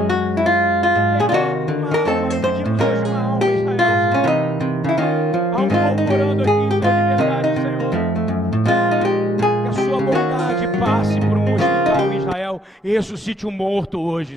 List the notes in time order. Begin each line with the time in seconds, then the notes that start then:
Already playing: F#2 F#3 G#3 C#4
0.09 F#4
0.37 E4
0.46 F4
0.83 F4
0.95 G#2
1.20 A#2 G#4
1.29 C3 D#3 F4
1.33 A#3 D#4 F#4
1.68 D3
1.91 D#3 A#4
2.05 F2 A3 C4 D#4 A4
2.30 C5
2.42 F#2 C5
2.65 A2
2.79 A#2 F3 G#3 C#4 A#4
3.05 G#4
3.41 G4
3.79 F4
3.88 G#2
4.11 A#2 C#4
4.24 C3 E3 A#3 D#4
4.61 C3
4.84 C#3
4.89 E4
4.98 D#3 A#3 C#4
5.02 F4
5.34 F3
5.58 G3
5.70 G#2 D#3 C4 D#4
5.74 F4
5.98 D#4
6.07 G#2 G4
6.44 G#2 G#4
6.71 G4
6.82 G#2 F4
7.18 C3 D#3 A#3 D#4
7.44 D#4
7.56 C3
7.80 A#3
7.92 F2 F3 A3
8.16 A3
8.28 F#2
8.53 A2
8.66 A#2 F3 G#3 C4 F4
8.91 D#4
9.01 A#2 G4
9.39 A#2 G#4
9.76 C3 G4
9.99 C#3
10.12 D#3 A#3 C#4 F#4
10.39 F4
10.50 F3
10.74 F#3
10.86 G#2 D#3 C4 D#4
11.10 D#4
11.21 G#2
11.47 C4
11.58 C#3 F3 A#3 C4 F4
11.86 D#4
11.94 C#3
11.99 G4